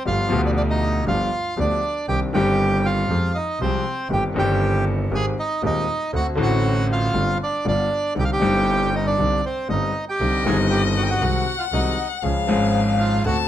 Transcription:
0.05 grand piano G1 G2 F3 B3 D4 G4, double bass G1, bandoneon F4 F5
0.28 grand piano D2 B2 F3 B3 F4 G4, double bass D2
0.46 bandoneon D4 D5
0.57 bandoneon D4 D5
0.70 bandoneon D#4 D#5
1.06 double bass G1, grand piano G1 G2 F3 B3 D4 G4, bandoneon F4 F5
1.57 double bass D2, grand piano D2 D3 F3 B3 D4 G4, bandoneon D4 D5
2.08 double bass C2, grand piano C2 C3 D#3 C4 D4 G4, bandoneon G4 G5
2.33 double bass G1, grand piano G1 G2 D#3 C4 D4, bandoneon G4 G5
2.37 grand piano G4
2.85 bandoneon F4 F5
3.09 double bass F2, grand piano F2 F3 G#3 C4 G4
3.35 bandoneon D#4 D#5
3.59 double bass C2, grand piano C2 C3 F3 G#3 C4 G4, bandoneon C4 C5
4.10 double bass G1, grand piano G1 G2 D#3 C4 D4 G4, bandoneon G4 G5
4.34 double bass G1, grand piano G1 G2 D#3 C4 D4 G4
4.39 bandoneon G4 G5
5.11 double bass G#1, grand piano G#1 G#2 D#3 G#3 C4 G4, bandoneon G#5
5.15 bandoneon G#4
5.39 bandoneon D#4 D#5
5.62 grand piano D#1 D#2 D#3 G#3 C4 G4, double bass D#2, bandoneon D#4 D#5
6.13 double bass D2, grand piano D2 D3 A3 C4 F#4, bandoneon F#4 F#5
6.35 grand piano A1 A2 D3 A3 C4, double bass A1
6.40 grand piano F#4, bandoneon F#4 F#5
6.92 bandoneon F4 F5
7.14 grand piano G1 G2 D3 G3 C4 F4, double bass G1
7.43 bandoneon D4 D5
7.65 grand piano G1 G2 D3 G3 B3 F4, double bass G1, bandoneon D4 D5
8.15 grand piano C2 C3 D3 G3 C4 D#4, double bass C2
8.19 bandoneon G4 G5
8.25 bandoneon F5
8.32 bandoneon G4 G5
8.39 grand piano G1 G2 G3 C4 D4, double bass G1
8.44 grand piano D#4
8.96 bandoneon D#4 D#5
9.07 bandoneon D4 D5
9.18 grand piano C2 C3 D3 G3 C4 D#4, double bass C2
9.46 bandoneon C4 C5
9.69 grand piano G1 G2 D3 G3 C4 D#4, double bass G1, bandoneon D#4 D#5
10.09 bandoneon G4 G5
10.20 double bass C2, grand piano C2 C3 D3 G3 C4 D#4, violin D#5
10.44 double bass G1, grand piano G1 G2 D#3 G3 C4, bandoneon G#4 G#5
10.48 grand piano D#4
10.70 bandoneon G4 G5
10.97 bandoneon F#4 F#5
11.03 bandoneon G5
11.10 bandoneon F#4 F#5
11.20 double bass C2, grand piano C2 C3 D#3 G#3 C4 F#4, violin F#5
11.59 bandoneon F4 F5
11.72 double bass C2, grand piano C2 C3 D#3 G#3 C4 F#4, bandoneon D#4 D#5
12.23 double bass C#2, grand piano C#2 C#3 F3 G#3 C#4 G#4, violin F5
12.47 double bass G#1, grand piano G#1 G#2 F3 G#3 C#4
12.51 grand piano G#4
12.99 bandoneon F4 F5
13.24 double bass D2, grand piano D2 D3 A3 C4 F#4, bandoneon F#4 F#5, violin A5

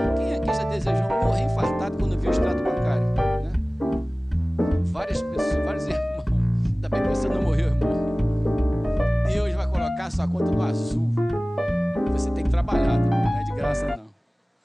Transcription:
Already playing: grand piano A#3 D4
0.04 upright bass C2, grand piano E5
0.08 grand piano E4 A#4 C5
0.42 upright bass D2
0.48 grand piano A4 D5 E5 A5
0.81 upright bass A#1
0.86 grand piano G4 D5 E5 G5
1.08 grand piano A#4 E5 G5 A#5, muted upright bass stroke
1.22 upright bass A1, grand piano G4 D5 E5 G5
1.60 upright bass F1, grand piano A3 D4 D#4 G4 C5 G5 A5 C6
1.99 upright bass G1
2.25 grand piano A#3 C4 D#4 F4 F#4 A4 C5 D#5
2.38 upright bass D2
2.42 grand piano D4 F#4 A#4 D5
2.64 grand piano F#4 C5 D5 F#5, muted upright bass stroke
2.77 upright bass A#1
3.16 upright bass G1, grand piano G4 A#4 D5 G5
3.54 upright bass D2
3.80 grand piano A#3 C#4 E4 G4
3.92 upright bass C2
4.31 upright bass E2
4.59 grand piano F2 A3 D4 D#4 A4
4.71 upright bass F2
4.97 grand piano D5, muted upright bass stroke
5.10 upright bass D#2
5.15 grand piano C5
5.36 grand piano A3 D4 D#4 G4 D5, muted upright bass stroke
5.51 upright bass D2
5.88 upright bass C2, grand piano D#5
6.27 upright bass A#1
6.65 upright bass G#1
6.92 grand piano G#3 C4 D4 G4 D5
7.04 upright bass G1, grand piano C5
7.30 grand piano D5
7.42 upright bass A#1
7.81 upright bass F1, grand piano A3 D4 D#4 G4 D#5
8.19 upright bass A1
8.45 grand piano A3 D4 D#4 G4
8.58 upright bass C2
8.71 upright bass A1
8.84 upright bass F1, grand piano D#5
8.96 upright bass A#1, grand piano D5
9.25 grand piano D#5
9.35 upright bass C2
9.74 upright bass D#2, grand piano F5
10.13 upright bass F2
10.40 grand piano A3 D4 D#4 G4
10.52 upright bass A2
10.90 upright bass A#2
11.17 grand piano F4
11.29 upright bass G#2, grand piano G#4
11.58 grand piano D5
11.68 upright bass F2
11.94 grand piano G#3 C4 D4 G4, muted upright bass stroke
12.06 upright bass C2
12.45 upright bass B1
12.60 upright bass G#1
12.71 upright bass F1, grand piano G#3 C#4 D4 F4 E5
12.85 upright bass A#1, grand piano F5
13.12 grand piano G5
13.23 upright bass G#1, grand piano G#5
13.50 grand piano B4
13.61 upright bass G1, grand piano D5
13.88 grand piano F5

